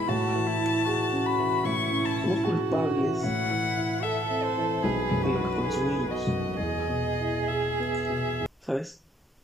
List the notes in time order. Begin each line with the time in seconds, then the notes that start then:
Already playing: G#2 G#3 B3 E4
0.07 A2 F#4 A5
0.35 E3
0.46 E4
0.60 E4
0.85 F#4 G#4
1.13 C#4
1.26 B5
1.39 E3
1.64 A2 E4 C#6
1.92 C#4
2.05 A5
2.18 E4
2.44 F#4 G#4
2.70 C#4
2.97 E3
3.22 A2 E4 F#5
3.50 E3
3.77 E4
4.03 A4 E5
4.30 C4
4.43 C5
4.58 E3
4.83 B1 G#4 B4
5.11 F#2
5.23 F#4
5.39 D#4
5.66 G#4 A4
5.97 B3
6.10 F#4 D#5
6.27 F#2
6.56 E2 G#4 D#5
6.89 B2
7.20 E4
7.48 G#4 E5
7.80 B3
8.10 B2
8.41 E2